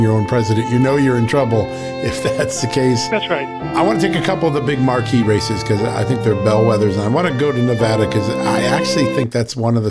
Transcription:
0.00 3.28 F2 medium
0.00 0.49 A3 soft
0.00 1.27 F4 medium
0.00 1.56 A4 medium
0.00 3.27 A4 medium
0.00 2.11 C5 soft
0.00 2.55 F5 medium
0.00 3.27 A5 medium
0.22 1.01 C4 soft
0.50 1.79 A3 soft
0.76 1.51 C3 soft
1.02 2.31 C4 soft
1.28 2.06 F4 soft
1.52 2.82 C3 soft
1.52 3.65 G4 medium
1.52 2.60 C5 medium
1.52 3.29 G5 medium
1.80 2.55 A3 soft
2.07 2.56 F4 soft
2.32 3.08 C4 soft
2.56 3.88 A3 soft
2.56 3.33 F4 medium
2.56 3.61 A4 medium
2.56 3.66 C5 medium
2.56 5.82 F5 medium
2.84 3.66 C3 soft
3.10 3.66 C4 soft
3.34 4.13 F4 medium
3.60 5.82 D2 medium
3.60 5.82 E4 medium
3.60 4.16 G4 medium
3.60 6.34 E5 loud
3.89 4.66 A3 soft
4.14 5.50 F4 medium
4.14 4.68 F4 medium
4.41 5.21 D4 soft
4.66 5.83 A3 medium
4.66 5.25 G4 medium
4.95 5.83 A2 soft
5.21 6.54 D4 medium
5.21 5.80 A4 medium
5.21 5.77 D5 medium
5.51 5.83 F4 medium
5.76 7.84 A#1 medium
5.76 6.29 G4 medium
5.76 6.33 A#4 medium
5.76 7.84 D5 medium
5.76 9.23 G5 loud
6.06 8.04 G3 soft
6.31 6.79 G4 medium
6.31 6.80 C5 medium
6.55 7.05 D4 medium
6.80 7.29 G4 medium
6.80 7.32 A#4 medium
7.06 7.54 D4 medium
7.30 8.55 G4 medium
7.30 7.82 D5 medium
7.55 7.84 D4 medium
7.79 9.23 C2 medium
7.79 9.23 A4 medium
7.79 9.23 C5 medium
7.79 9.23 E5 medium
7.79 9.23 A5 loud
8.05 9.23 G3 soft
8.31 8.81 E4 medium
8.57 9.23 G4 soft
8.82 9.23 E4 medium
9.07 9.23 C4 soft

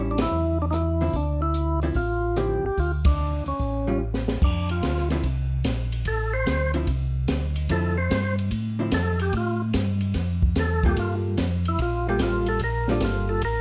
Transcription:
0.00 0.28 A1 medium
0.00 0.16 G3 medium
0.00 0.16 C#4 medium
0.00 0.17 E4 medium
0.11 0.20 D4 medium
0.18 0.58 E4 loud
0.18 snare medium
0.18 ride medium
0.31 1.10 E2 medium
0.62 0.65 D4 medium
0.71 0.74 D#4 medium
0.71 1.16 E4 medium
0.71 cross-stick medium
0.71 closed hi-hat soft
1.00 1.13 D3 medium
1.00 1.13 F3 medium
1.00 1.13 C4 medium
1.00 1.14 E4 medium
1.00 open hi-hat soft
1.13 1.92 D2 medium
1.13 1.41 D4 medium
1.13 kick soft
1.13 open hi-hat soft
1.42 1.80 E4 medium
1.54 closed hi-hat medium
1.82 1.95 D3 medium
1.82 1.95 F3 medium
1.82 1.95 C4 medium
1.82 1.95 E4 medium
1.82 open hi-hat soft
1.94 2.60 A1 medium
1.94 2.39 F4 medium
1.94 kick soft
1.94 open hi-hat soft
2.36 2.62 D3 medium
2.36 2.62 F3 medium
2.36 2.62 C4 medium
2.36 2.62 E4 medium
2.36 2.65 G4 loud
2.36 cross-stick medium
2.36 closed hi-hat medium
2.63 2.71 A1 soft
2.63 2.79 G4 medium
2.77 3.42 D2 medium
2.77 2.92 F4 loud
2.77 kick soft
2.77 open hi-hat soft
3.05 3.44 D4 medium
3.05 kick medium
3.05 ride medium
3.46 3.53 D2 soft
3.46 3.98 C#4 medium
3.46 open hi-hat soft
3.59 4.38 A1 medium
3.59 kick soft
3.59 open hi-hat soft
3.87 4.00 G3 medium
3.87 4.00 C#4 medium
3.87 4.00 F4 medium
4.14 snare medium
4.28 snare medium
4.42 4.82 F2 medium
4.42 4.70 D4 medium
4.42 kick medium
4.42 crash medium
4.69 5.09 F4 medium
4.69 ride soft
4.82 5.23 D2 medium
4.82 kick soft
4.82 snare medium
4.82 hi-hat pedal medium
4.82 ride medium
4.97 snare soft
5.10 5.23 D3 medium
5.10 5.23 F3 medium
5.10 5.24 C4 medium
5.10 5.24 E4 medium
5.10 snare soft
5.10 ride soft
5.23 5.64 C2 medium
5.23 kick soft
5.23 ride soft
5.64 6.04 A#1 medium
5.64 kick soft
5.64 snare medium
5.64 hi-hat pedal medium
5.64 ride medium
5.92 ride soft
6.05 6.46 A1 medium
6.05 6.34 A4 medium
6.05 kick soft
6.05 ride medium
6.34 6.72 C5 medium
6.46 6.87 D2 medium
6.46 kick soft
6.46 snare medium
6.46 hi-hat pedal medium
6.46 ride medium
6.74 6.87 D3 medium
6.74 6.87 F3 medium
6.74 6.87 C4 medium
6.74 6.87 E4 medium
6.74 ride soft
6.87 7.27 C2 medium
6.87 kick soft
6.87 ride soft
7.28 7.68 D2 medium
7.28 kick soft
7.28 snare medium
7.28 hi-hat pedal medium
7.28 ride medium
7.56 ride soft
7.69 8.10 F2 medium
7.69 7.95 D3 medium
7.69 7.95 F3 medium
7.69 7.95 C4 medium
7.69 7.96 E4 medium
7.69 7.97 A4 medium
7.69 kick soft
7.69 ride medium
7.98 8.36 C5 medium
8.10 8.50 G2 medium
8.10 kick soft
8.10 snare medium
8.10 hi-hat pedal medium
8.10 ride medium
8.38 ride soft
8.51 8.92 A2 medium
8.51 kick soft
8.51 ride medium
8.79 8.91 D3 medium
8.79 8.92 F3 medium
8.79 8.92 C4 medium
8.79 8.92 E4 medium
8.91 9.32 F2 medium
8.91 9.20 A4 medium
8.91 kick soft
8.91 snare medium
8.91 hi-hat pedal medium
8.91 ride medium
9.19 9.34 G4 medium
9.19 ride soft
9.33 9.73 A2 medium
9.33 kick soft
9.33 ride medium
9.37 9.62 F4 medium
9.73 10.14 G2 loud
9.73 kick soft
9.73 snare medium
9.73 hi-hat pedal medium
9.73 ride medium
10.01 ride soft
10.14 10.55 F2 medium
10.14 kick soft
10.14 snare soft
10.14 ride medium
10.42 kick medium
10.56 10.96 E2 medium
10.56 10.85 A4 medium
10.56 kick soft
10.56 snare medium
10.56 hi-hat pedal medium
10.56 ride medium
10.83 11.36 G3 medium
10.83 11.37 A#3 medium
10.83 11.37 F4 medium
10.83 10.98 G4 medium
10.83 11.37 A4 medium
10.83 kick medium
10.83 ride soft
10.96 11.37 G2 medium
10.96 11.15 F4 medium
10.96 kick soft
10.96 ride medium
11.37 11.78 F2 medium
11.37 kick soft
11.37 snare medium
11.37 hi-hat pedal medium
11.37 ride medium
11.65 11.80 E4 medium
11.65 ride soft
11.79 12.19 A#1 medium
11.79 12.07 F4 medium
11.79 kick soft
11.79 ride medium
12.09 12.59 G3 medium
12.09 12.60 A#3 medium
12.09 12.60 F4 medium
12.09 12.21 G4 loud
12.09 12.60 A4 medium
12.19 12.60 A1 medium
12.19 kick soft
12.19 snare medium
12.19 hi-hat pedal medium
12.19 ride medium
12.23 12.48 F4 medium
12.46 12.61 A4 medium
12.46 ride soft
12.59 13.00 A#1 medium
12.59 kick soft
12.59 ride medium
12.64 12.89 A#4 medium
12.88 13.41 G3 medium
12.88 13.41 A#3 medium
12.88 13.03 D4 medium
12.88 13.41 F4 medium
12.88 13.41 A4 medium
12.88 snare soft
13.00 13.41 G1 loud
13.00 kick soft
13.00 snare medium
13.00 hi-hat pedal medium
13.00 ride medium
13.05 13.30 F4 medium
13.29 13.42 A4 medium
13.41 13.61 A1 medium
13.41 13.61 A#4 medium
13.41 kick soft
13.41 ride medium

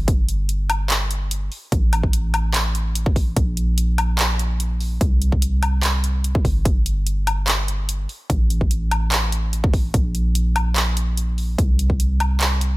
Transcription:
0.00 1.50 G1 medium
0.08 kick loud
0.08 closed hi-hat medium
0.29 closed hi-hat medium
0.49 closed hi-hat medium
0.70 closed hi-hat medium
0.70 high woodblock medium
0.90 clap loud
0.90 closed hi-hat medium
1.11 closed hi-hat medium
1.31 closed hi-hat medium
1.52 open hi-hat medium
1.72 3.35 A1 medium
1.72 kick loud
1.72 closed hi-hat medium
1.93 closed hi-hat medium
1.93 high woodblock medium
2.03 kick medium
2.13 closed hi-hat medium
2.34 closed hi-hat medium
2.34 high woodblock medium
2.54 clap loud
2.54 closed hi-hat medium
2.75 closed hi-hat medium
2.95 closed hi-hat medium
3.06 kick loud
3.16 kick medium
3.16 open hi-hat medium
3.37 4.99 A#1 medium
3.37 kick loud
3.37 closed hi-hat medium
3.57 closed hi-hat medium
3.78 closed hi-hat medium
3.98 closed hi-hat medium
3.98 high woodblock medium
4.19 clap loud
4.19 closed hi-hat medium
4.39 closed hi-hat medium
4.60 closed hi-hat medium
4.80 open hi-hat medium
5.01 6.43 C2 medium
5.01 kick loud
5.01 closed hi-hat medium
5.22 closed hi-hat medium
5.32 kick medium
5.42 closed hi-hat medium
5.63 closed hi-hat medium
5.63 high woodblock medium
5.83 clap loud
5.83 closed hi-hat medium
6.04 closed hi-hat medium
6.24 closed hi-hat medium
6.35 kick loud
6.45 8.07 G1 medium
6.45 kick medium
6.45 open hi-hat medium
6.65 kick loud
6.65 closed hi-hat medium
6.86 closed hi-hat medium
7.07 closed hi-hat medium
7.27 closed hi-hat medium
7.27 high woodblock medium
7.48 clap loud
7.48 closed hi-hat medium
7.68 closed hi-hat medium
7.89 closed hi-hat medium
8.09 open hi-hat medium
8.30 9.92 A1 medium
8.30 kick loud
8.30 closed hi-hat medium
8.50 closed hi-hat medium
8.61 kick medium
8.71 closed hi-hat medium
8.91 closed hi-hat medium
8.91 high woodblock medium
9.12 clap loud
9.12 closed hi-hat medium
9.32 closed hi-hat medium
9.53 closed hi-hat medium
9.64 kick loud
9.74 kick medium
9.74 open hi-hat medium
9.94 11.57 A#1 medium
9.94 kick loud
9.94 closed hi-hat medium
10.15 closed hi-hat medium
10.35 closed hi-hat medium
10.56 closed hi-hat medium
10.56 high woodblock medium
10.76 clap loud
10.76 closed hi-hat medium
10.97 closed hi-hat medium
11.17 closed hi-hat medium
11.38 open hi-hat medium
11.58 12.76 C2 medium
11.58 kick loud
11.58 closed hi-hat medium
11.79 closed hi-hat medium
11.90 kick medium
12.00 closed hi-hat medium
12.20 closed hi-hat medium
12.20 high woodblock medium
12.41 clap loud
12.41 closed hi-hat medium
12.61 closed hi-hat medium

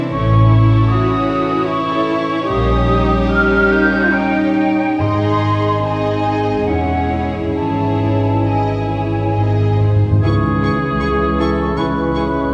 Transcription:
0.00 0.14 C3 medium
0.00 2.45 E3 medium
0.00 0.12 C4 soft
0.00 0.14 C4 soft
0.00 0.11 D4 medium
0.00 0.89 E4 soft
0.00 2.44 E4 medium
0.00 1.28 A4 soft
0.00 0.14 C5 soft
0.10 0.76 A1 medium
0.10 2.52 A2 medium
0.10 0.30 A3 medium
0.10 0.49 C#4 medium
0.10 4.83 C#4 medium
0.10 4.97 C#5 medium
0.10 0.85 C#6 medium
0.32 0.51 C#4 medium
0.49 2.52 A3 soft
0.49 0.88 E4 medium
0.49 0.70 E4 medium
0.72 0.90 A4 medium
0.88 1.67 E4 medium
0.88 1.09 E4 medium
0.88 1.68 F#4 medium
0.88 1.68 D#6 medium
1.09 1.28 C#4 medium
1.29 1.49 A3 medium
1.29 2.52 A4 soft
1.51 1.69 C#4 medium
1.67 2.48 E4 medium
1.67 2.52 E4 medium
1.67 2.46 C#6 medium
1.72 1.90 E4 medium
1.90 2.09 A4 medium
2.08 4.54 C#4 medium
2.08 2.30 E4 medium
2.32 2.50 C#4 medium
2.48 3.16 A#1 medium
2.48 5.04 A#2 medium
2.48 4.83 G3 medium
2.48 2.68 A#3 medium
2.48 4.99 D#4 medium
2.48 4.08 G4 medium
2.48 3.29 D#6 medium
2.71 2.90 C#4 medium
2.89 5.04 G3 medium
2.89 3.10 D#4 medium
3.10 3.29 G4 soft
3.29 4.10 D#4 soft
3.29 3.50 D#4 medium
3.29 3.69 F6 medium
3.52 3.71 C#4 medium
3.70 3.91 A#3 medium
3.70 5.04 G4 soft
3.70 4.11 G6 medium
3.92 4.12 C#4 medium
4.11 4.98 D#4 medium
4.11 5.83 D#4 medium
4.11 4.33 D#4 medium
4.11 5.00 G5 medium
4.34 4.56 G4 medium
4.55 5.04 C#4 soft
4.55 4.79 D#4 medium
4.78 5.00 C#4 soft
4.99 6.65 G#1 medium
4.99 6.22 G#2 medium
4.99 6.72 G#2 medium
4.99 7.52 G#3 medium
4.99 5.82 D#4 medium
4.99 6.65 D#4 medium
4.99 5.80 D#4 medium
4.99 5.81 G#4 medium
4.99 5.80 D#5 medium
4.99 5.84 C6 medium
5.42 8.01 G#3 soft
5.84 6.68 C4 medium
5.84 6.67 D#4 medium
5.84 6.72 D#4 soft
5.84 6.68 G#4 medium
5.84 6.67 D#5 medium
5.84 6.68 G#5 medium
6.26 8.91 G#4 soft
6.68 7.56 E1 medium
6.68 7.60 E2 medium
6.68 7.56 C#4 medium
6.68 9.37 C#4 medium
6.68 7.55 E4 soft
6.68 7.55 G#4 soft
6.68 7.54 C#5 soft
6.68 7.27 F#5 medium
7.12 9.41 C#4 soft
7.12 8.46 E4 soft
7.55 9.99 G#1 medium
7.55 9.35 G#2 soft
7.55 9.37 E3 soft
7.55 9.77 E4 soft
7.55 8.45 E4 soft
7.55 8.45 G#4 soft
7.55 8.45 C#5 soft
7.55 8.45 A5 medium
8.02 11.92 G#3 soft
8.46 9.35 E4 soft
8.46 9.40 E4 soft
8.46 9.35 G#4 soft
8.46 8.89 D#5 soft
8.46 9.81 G#5 soft
8.92 10.80 G#4 soft
8.92 9.38 C#5 soft
9.36 10.26 G#2 soft
9.36 9.89 D#3 soft
9.36 9.89 C4 soft
9.36 10.04 D#4 soft
9.36 10.02 G#4 soft
9.36 9.82 D#5 soft
9.61 9.69 G#2 soft
9.70 9.77 G#2 soft
9.79 9.85 G#2 soft
9.79 10.27 C4 soft
9.79 10.27 D#4 soft
9.79 10.24 C5 soft
9.94 10.01 G#2 soft
10.02 10.09 G#2 medium
10.11 10.18 G#2 medium
10.21 10.91 C#2 medium
10.21 10.92 C#2 medium
10.21 12.53 C#3 medium
10.21 12.49 E3 medium
10.21 12.53 E3 medium
10.21 12.53 C#4 medium
10.21 10.31 E4 soft
10.21 11.41 G#4 medium
10.21 12.53 G#4 medium
10.21 10.31 G#4 medium
10.21 12.53 C#6 soft
10.21 10.33 C#6 soft
10.42 12.14 C#4 soft
10.62 10.70 E4 soft
10.62 11.96 E4 soft
10.62 10.70 G#4 soft
10.62 10.73 C#6 soft
10.82 12.53 G#4 soft
11.00 11.68 C#2 medium
11.00 11.69 C#2 medium
11.00 11.08 E4 soft
11.00 11.10 G#4 soft
11.00 11.76 C#5 soft
11.00 11.09 C#6 soft
11.20 11.57 E5 soft
11.38 11.46 E4 soft
11.38 11.48 G#4 soft
11.38 11.79 A4 medium
11.38 12.53 G#5 soft
11.38 11.48 C#6 soft
11.58 12.53 E5 soft
11.77 12.44 C#2 medium
11.77 12.45 C#2 medium
11.77 11.86 E4 soft
11.77 11.86 G#4 soft
11.77 12.53 B4 medium
11.77 12.53 C#5 soft
11.77 11.86 C#6 soft
11.97 12.53 E4 soft
12.15 12.53 C#4 soft
12.15 12.24 E4 soft
12.15 12.25 G#4 soft
12.15 12.23 C#6 soft
12.35 12.53 G#3 soft

